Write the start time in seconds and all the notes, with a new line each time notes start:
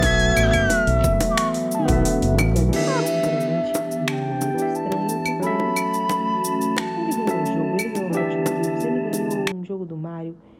Already playing: B1 F#3 A3 E5
0.00 E3 B3 F#4, kick, open hi-hat, high bongo, cabasa
0.04 A4 E5
0.20 open hi-hat
0.37 A1, cabasa, claves
0.53 F#1, kick, open hi-hat, cabasa, claves
0.70 open hi-hat, high bongo, cabasa
0.87 B1, open hi-hat
1.04 F#1, kick, cabasa
1.20 open hi-hat, high bongo, cabasa
1.37 finger snap, open hi-hat, cabasa
1.54 open hi-hat
1.71 cabasa
1.85 B1 B3 F#4, kick, open hi-hat, high bongo, cabasa
1.90 A4 E5
2.05 open hi-hat, cabasa
2.22 F#1, open hi-hat
2.38 A1, high bongo, cabasa, claves
2.56 B1, open hi-hat, cabasa
2.69 E3 B3 D4 G4
2.73 E3 G4 E5 A5, crash, cabasa
3.06 cabasa
3.23 high bongo, cabasa
3.40 cabasa
3.74 high bongo, cabasa
3.91 cabasa
4.08 A5, finger snap, cabasa, claves
4.12 G5
4.41 high bongo, cabasa
4.54 E3 D4
4.58 G4 E5, cabasa
4.75 A5, cabasa
4.92 high bongo
5.09 cabasa
5.26 cabasa, claves
5.40 E3 F#3 A3 C#4 B5, cabasa
5.44 C#4 F#4 A4 E5
5.60 high bongo
5.76 cabasa, claves
5.94 cabasa
6.09 high bongo, cabasa
6.45 cabasa
6.61 cabasa
6.77 A5, finger snap, high bongo, cabasa
7.11 cabasa
7.27 F#3 C#4 A4 E5, high bongo, cabasa
7.46 cabasa
7.78 D3 B3 E4 G4, cabasa, claves
7.95 high bongo, cabasa
8.10 E3 D4, cabasa
8.15 G4 E5
8.46 high bongo, cabasa
8.63 cabasa
8.80 cabasa
9.13 high bongo, cabasa
9.31 cabasa
9.47 finger snap, cabasa, claves